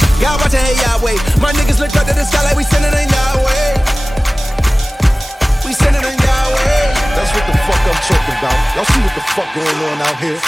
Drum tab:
CC |----------------|----------------|----------------|----------------|
HH |xxoxxxoxxxoxxxox|xxoxxxoxxxoxxxox|xxoxxxoxxxoxxxox|xxoxxxoxxxoxxxox|
BD |o---o---o---o---|o---o---o---o---|o---o---o---o---|o---o---o---o---|

CC |x---------------|----------------|
HH |----------------|----------------|
BD |o---------------|----------------|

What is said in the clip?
Y'all watch hey Yahweh. My niggas look up to the sky like we sending in Yahweh. We sending in Yahweh. That's what the fuck I'm talking about. Y'all see what the fuck going on out here?